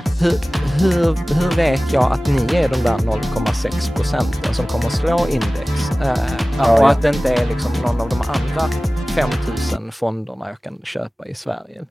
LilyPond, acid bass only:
\new Staff \with { instrumentName = "Acid bass" } { \clef bass \time 4/4 \key d \minor \tempo 4 = 123 d16 r16 f16 r16 d8 d'16 d16 r16 f16 r16 d8 d'16 d16 r16 | f16 r16 d8 d'16 d16 r16 f16 r16 d8 d'16 d16 r16 f16 r16 | d8 d'16 d16 r16 f16 r16 d8 d'16 d16 r16 f16 r16 d8 | d'16 d16 r16 f16 r16 d8 d'16 d16 r16 f16 r16 d8 d'16 d16 |
d16 r16 f16 r16 d8 d'16 d16 r16 f16 r16 d8 d'16 d16 r16 | }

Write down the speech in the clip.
hur, hur, hur vet jag att ni är de där 0,6 procenten som kommer slå index? Eh, och ja. att det inte är liksom någon av de andra 5 000 fonderna jag kan köpa i Sverige.